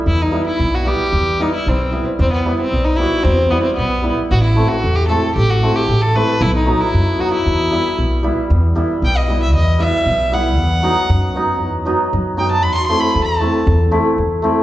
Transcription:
<<
  \new Staff \with { instrumentName = "Violin" } { \time 2/4 \key e \minor \tempo 4 = 115 e'16 dis'8 e'8 fis'16 g'8~ | g'8 dis'16 e'16 c'8. r16 | c'16 b8 c'8 dis'16 e'8 | c'8 b16 c'16 b8. r16 |
fis'16 e'8 fis'8 g'16 a'8 | g'16 fis'8 g'8 a'16 b'8 | e'16 dis'8 e'8. fis'16 e'16~ | e'4. r8 |
r4 g''16 dis''8 e''16 | dis''8 e''4 fis''8~ | fis''2 | r4. g''16 a''16 |
b''16 c'''16 c'''16 b''8 a''8.~ | a''16 r4. r16 | }
  \new Staff \with { instrumentName = "Hammered dulcimer" } { \time 2/4 \key e \minor r8 <g b e'>16 r8. <g b e'>16 r16 | r8 <g b e'>16 r8. <g b e'>16 r16 | r8 <g b e'>16 r8. <g b fis'>16 r16 | r8 <g b e'>16 r8. <g b e'>16 r16 |
r8 <a c' e'>16 r8. <a c' e'>16 r16 | r8 <a c' e'>16 r8. <a c' e'>16 r16 | r8 <fis b dis'>16 r8. <fis b dis'>16 r16 | r8 <g b e'>16 r8. <g b e'>16 r16 |
r8 <g b e'>16 r8. <g b e'>16 r16 | r8 <g b e'>16 r8. <g b e'>16 r16 | r8 <fis b dis'>16 r8. <fis b dis'>16 r16 | r8 <fis b dis'>16 r8. <fis b dis'>16 r16 |
r8 <a c' e'>16 r8. <a c' e'>16 r16 | r8 <a c' e'>16 r8. <a c' e'>16 r16 | }
  \new Staff \with { instrumentName = "Upright bass" } { \clef bass \time 2/4 \key e \minor e,4 b,,4 | e,4 b,,4 | e,4 b,,4 | e,4 b,,4 |
a,,4 e,4 | a,,4 a,,4 | b,,4 fis,4 | e,4 b,,4 |
e,4 b,,4 | e,4 b,,4 | e,4 fis,4 | e,4 fis,4 |
e,4 e,4 | e,4 e,4 | }
>>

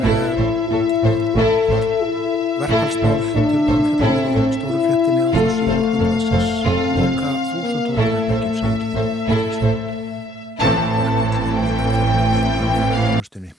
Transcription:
<<
  \new Staff \with { instrumentName = "Violin section" } { \time 4/4 \key a \minor \tempo 4 = 91 e''1~ | e''1 | f''1 | e''2.~ e''8 r8 |
a''4. g''2 f''8 | }
  \new Staff \with { instrumentName = "Viola section" } { \time 4/4 \key a \minor a'8 a'8 a'8 a'8 a'8 a'8 r4 | a'8 a'8 a'8 a'8 a'8 a'8 r4 | a'8 a'8 a'8 a'8 a'8 a'8 r4 | a'8 a'8 a'8 a'8 a'8 a'8 r4 |
<e c'>1 | }
  \new Staff \with { instrumentName = "Violin section" } { \time 4/4 \key a \minor e'8 c''8 a'8 c''8 e'8 c''8 r4 | e'8 c''8 a'8 c''8 e'8 c''8 r4 | f'8 c''8 a'8 c''8 f'8 c''8 r4 | e'8 c''8 a'8 c''8 e'8 c''8 r4 |
<e' a'>1 | }
  \new Staff \with { instrumentName = "French horn section" } { \time 4/4 \key a \minor e'4 e'4 a'4 e'4 | e'4 d'4 c'4 e'4 | a2 c'4. bes8 | a2.~ a8 r8 |
<e c'>1 | }
  \new Staff \with { instrumentName = "Cello section" } { \clef bass \time 4/4 \key a \minor a,8 a,8 a,8 a,8 a,8 a,8 r4 | a,8 a,8 a,8 a,8 a,8 a,8 r4 | f,8 f,8 f,8 f,8 f,8 f,8 r4 | a,8 a,8 a,8 a,8 a,8 a,8 r4 |
a,1 | }
  \new Staff \with { instrumentName = "Double bass section" } { \clef bass \time 4/4 \key a \minor a,,8 a,,8 a,,8 a,,8 a,,8 a,,8 r4 | a,,8 a,,8 a,,8 a,,8 a,,8 a,,8 r4 | f,,8 f,,8 f,,8 f,,8 f,,8 f,,8 r4 | a,,8 a,,8 a,,8 a,,8 a,,8 a,,8 r4 |
a,,1 | }
>>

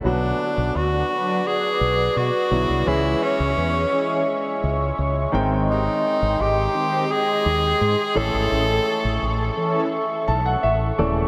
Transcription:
<<
  \new Staff \with { instrumentName = "Analog synth pad" } { \time 4/4 \key b \dorian \tempo 4 = 85 << { <d'' fis'' d'''>1 | <cis'' e'' cis'''>2.~ <cis'' e'' cis'''>8 <dis'' g'' bis''>8~ | <dis'' g'' bis''>2.~ <dis'' g'' bis''>8 <e'' cis'''>8~ | <e'' cis'''>1 | } \\ { b'1 | gis1~ | gis2.~ gis8 a'8~ | a'1 | } >> }
  \new Staff \with { instrumentName = "Tenor saxophone" } { \time 4/4 \key b \dorian d'4 fis'4 gis'4 fis'4 | e'8 cis'2 r4. | dis'4 g'4 gis'4. a'8~ | a'4. r2 r8 | }
  \new Staff \with { instrumentName = "Analog polysynth" } { \time 4/4 \key b \dorian <fis d' b'>16 r4 r16 <fis d' b'>8 r2 | <e cis' gis'>16 r4 r16 <e cis' gis'>8 r2 | <dis bis g'>16 r4 r16 <dis bis g'>8 r2 | <e cis' a'>16 r4 r16 <e cis' a'>8 r2 | }
  \new Staff \with { instrumentName = "Grand piano" } { \time 4/4 \key b \dorian r1 | r1 | r1 | r2 r8 a''16 fis''16 e''8 d''8 | }
  \new Staff \with { instrumentName = "Grand piano" } { \time 4/4 \key b \dorian <d fis b fis'>2.~ <d fis b fis'>8 <d fis b e'>8 | <e gis cis' gis'>2.~ <e gis cis' gis'>8 <dis gis bis g''>8~ | <dis gis bis g''>2.~ <dis gis bis g''>8 <e a cis' a'>8~ | <e a cis' a'>2.~ <e a cis' a'>8 <cis e a a'>8 | }
  \new Staff \with { instrumentName = "Fretless electric bass" } { \clef bass \time 4/4 \key b \dorian b,,8 r16 b,,16 d,8 r4 b,,8 b,16 r16 b,,16 c,16 | cis,8 r16 cis,16 e,8 r4 cis,8 cis,8 gis,,8~ | gis,,8 r16 gis,,16 gis,,8 r4 dis,8 gis,16 r16 a,,16 gis,,16 | a,,8 r16 a,,16 a,,8 r4 b,,8 a,,8 dis,,8 | }
>>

